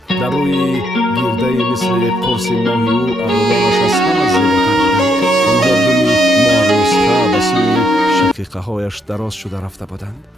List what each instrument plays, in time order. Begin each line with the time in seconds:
0.10 clean electric guitar F#3 C#5
0.32 clean electric guitar A#4
0.53 clean electric guitar C#5
0.74 clean electric guitar G#4
0.84 clean electric guitar A#4
0.95 clean electric guitar A#3
1.17 clean electric guitar C#5
1.38 clean electric guitar A#4
1.59 clean electric guitar C#5
1.81 clean electric guitar F#3 C#5
2.02 clean electric guitar A#4
2.23 clean electric guitar B4
2.34 clean electric guitar C#5
2.44 clean electric guitar A#4
2.66 clean electric guitar A#3
2.87 clean electric guitar C#5
3.08 clean electric guitar A#4
3.29 violin G#4, clean electric guitar C#5
3.50 clean electric guitar F#3 A#4
3.71 clean electric guitar D#4
3.92 clean electric guitar C#4, violin F#4
4.15 clean electric guitar D#4
4.34 clean electric guitar C#4, violin A#4
4.57 clean electric guitar D#4
4.79 clean electric guitar C#4
4.99 clean electric guitar G#4, violin C#5
5.11 clean electric guitar A#4
5.20 clean electric guitar F#3 A#4, violin C#5
5.43 clean electric guitar D#4
5.62 clean electric guitar C#4, violin D#5
5.86 clean electric guitar D#4
6.06 clean electric guitar C#4, violin D#5
6.28 clean electric guitar D#4
6.49 clean electric guitar C#4
6.69 violin G#4, clean electric guitar G#4
6.81 clean electric guitar A#4
6.91 clean electric guitar F#3 A#4
7.13 clean electric guitar D#4
7.32 clean electric guitar C#4, violin F#4
7.55 clean electric guitar D#4
7.75 clean electric guitar C#4, violin A#4
7.98 clean electric guitar D#4
8.19 clean electric guitar C#4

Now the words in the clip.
Дар рӯи гирдаи мисли қурси моҳи ӯ абрувонаш аз ҳама зеботар буданд онҳо думи морнусха ба сӯи шақиқаҳояш дароз шуда рафта буданд.